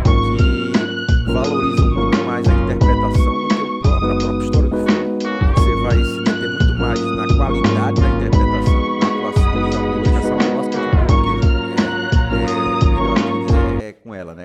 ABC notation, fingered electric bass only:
X:1
M:4/4
L:1/16
Q:"Swing 16ths" 1/4=87
K:F#
V:1 name="Fingered electric bass" clef=bass
G,,,2 z4 A,,,2 z2 G,,,2 z2 F,,,2 | G,,,2 z4 F,,,6 z3 F,,, | G,,,2 z4 A,,,2 z2 G,,,2 G,,2 G,,,2 | G,,,2 z4 F,,,6 z3 F,,, |
G,,,2 z4 A,,,2 z2 G,,,2 z2 F,,,2 |]